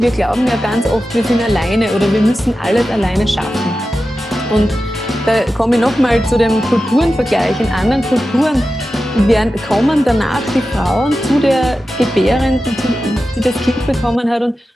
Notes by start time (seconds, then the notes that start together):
Already playing: A3 C#4 E4 F#4
0.07 A1, kick, closed hi-hat
0.33 A2 G3 C#4 E4, closed hi-hat
0.47 D2 A2 G3 C#4 E4 G5, snare, closed hi-hat
0.71 A3 C#4 E4 G4 A4 E5, closed hi-hat
0.85 A1, kick, closed hi-hat
0.89 C5
1.10 A2 G3 C#4 E4, closed hi-hat
1.23 A1 A2 G3 C#4 E4, snare, closed hi-hat
1.28 E5
1.49 C#2 C5, kick, closed hi-hat
1.62 A1 A4, kick, closed hi-hat
1.87 A2 G3 C#4 E4, closed hi-hat
1.91 G4
2.00 D2 A2 G3 A3 C#4 E4 G4 A4, snare, closed hi-hat
2.25 closed hi-hat
2.39 A1, kick, snare, closed hi-hat
2.63 A2 G3 A3 C#4 E4 G4 A4, closed hi-hat
2.76 A1 A2 G3 C#4 E4, snare, closed hi-hat
3.02 C#2, kick, closed hi-hat
3.15 D2 G#3 B3 C#4 F4 G#4, kick, closed hi-hat
3.41 D3 A3 C4 D4 F#4 A4, closed hi-hat
3.54 G2 D3 A3 C4 F#4 A5, snare, closed hi-hat
3.79 E5, closed hi-hat
3.93 D2 C5, kick, snare, closed hi-hat
4.17 D3 A3 C4 F#4, closed hi-hat
4.30 D2 D3 A3 C4 F#4, snare, closed hi-hat
4.36 E5
4.56 F#2 A3 C#4 E4 G4 A4 C5, kick, closed hi-hat
4.69 A1 A4, kick, closed hi-hat
4.94 A2 G3 C#4 E4, closed hi-hat
4.99 A4
5.08 D2 A2 G3 C#4 E4, snare, closed hi-hat
5.34 closed hi-hat
5.47 A1, kick, closed hi-hat
5.71 A2 G3 A3 C#4 E4 G4 A4, closed hi-hat
5.85 A1 A2 G3 C#4 E4, snare, closed hi-hat
6.10 C#2 E5, kick, closed hi-hat
6.24 D2 A5, kick, closed hi-hat
6.47 D3 A3 C4 D4 F#4 A4, closed hi-hat
6.62 G2 D3 A3 C4 F#4 C6, snare, closed hi-hat
6.88 A5, closed hi-hat
7.00 D2 A3 C4 D4 F#4 B4 F#5, kick, closed hi-hat
7.26 D3 A3 C4 F#4, closed hi-hat
7.39 D2 D3 A3 C4 F#4, snare, closed hi-hat
7.64 F#2, kick, closed hi-hat
7.77 D2 G#3 B3 C#4 F4 G#4, kick, closed hi-hat
8.02 D3 A3 C4 D4 F#4 A4, closed hi-hat
8.16 G2 D3 A3 C4 F#4, snare, closed hi-hat
8.41 closed hi-hat
8.54 D2 E5, kick, snare, closed hi-hat
8.80 D3 A3 C4 F#4 D5, closed hi-hat
8.93 D2 D3 A3 C4 F#4 B4, snare, closed hi-hat
9.17 F#2 A3 C#4 E4 G4 B4 C#5, kick, closed hi-hat
9.31 A1, kick, closed hi-hat
9.57 A2 G3 C#4 E4, closed hi-hat
9.68 D2 A2 G3 A3 C#4 E4 G4 A4, snare, closed hi-hat
9.72 C#4 E4
9.96 closed hi-hat
10.09 A1 C5, kick, closed hi-hat
10.33 A2 G3 A3 C#4 E4 G4 A4, closed hi-hat
10.47 A1 A2 G3 C#4 E4, snare, closed hi-hat
10.72 C#2, kick, closed hi-hat
10.85 A1 A4, kick, closed hi-hat
11.11 A2 G3 A3 C#4 E4 G4 A4, closed hi-hat
11.23 D2 A2 G3 C#4 E4, snare, closed hi-hat
11.50 E4, closed hi-hat
11.63 A1, kick, snare, closed hi-hat
11.88 A2 G3 C#4 E4 E5, closed hi-hat
12.01 A1 A2 G3 C#4 E4, snare, closed hi-hat
12.25 D#2 G#3 B3 D4 E4 G#4, kick, closed hi-hat
12.39 E1, kick, closed hi-hat
12.64 E3 B3 D4 G#4 D5, closed hi-hat
12.78 A1 E3 B3 D4 G#4 E5, snare, closed hi-hat
13.02 G#3 B3 D4 E4 G#4 D5, closed hi-hat
13.16 E1 C5, kick, closed hi-hat
13.42 E3 B3 D4 G#4 B4, closed hi-hat
13.55 E1 E3 B3 D4 G#4, snare, closed hi-hat
13.80 G#1, kick, closed hi-hat
13.93 D2 C5, kick, closed hi-hat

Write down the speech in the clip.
Wir glauben ja ganz oft, wir sind alleine oder wir müssen alles alleine schaffen. Und da komme ich nochmal zu dem Kulturenvergleich. In anderen Kulturen werden, kommen danach die Frauen zu der Gebärenden, zu, die das Kind bekommen hat und